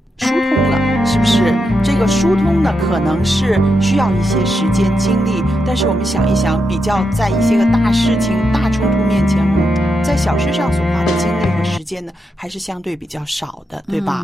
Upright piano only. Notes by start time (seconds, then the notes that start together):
0.55 G2 D3 G3 A#3 D4
1.30 G3 A#3 D4
2.05 G3 A#3 D4
2.79 G3 A#3 F4
3.56 G2 D3 G3 A#3 D4
4.30 G3 A#3 C4
5.04 G3 A#3 C4
5.80 G3 A#3 D4
6.17 G2 A#3 C4 D#4
7.30 A#3 C4 D#4
8.03 A#2 C4 D#4
8.80 A#3 C4 D#4
9.55 A#2 A#3 D#4 F4
10.31 A#3 D#4 G4
11.05 A#3 D#4 F4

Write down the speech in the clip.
疏通了，是不是？嗯这个疏通呢，可能是需要一些时间精力，但是我们想一想，比较在一些个大事情、大冲突面前，我们在小事上所花的精力和时间呢，还是相对比较少的，对吧？